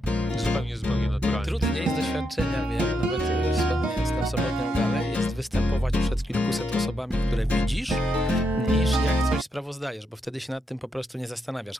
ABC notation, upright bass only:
X:1
M:4/4
L:1/8
Q:"Swing" 1/4=153
K:Bbm
V:1 name="Upright bass" clef=bass
B,,,2 B,,,2 C,,2 D,,2 | E,,4 B,,,4 | E,,4 B,,,4 | B,,,4 F,,,4 |
B,,,4 F,,,4 | F,,,4 C,,4 |]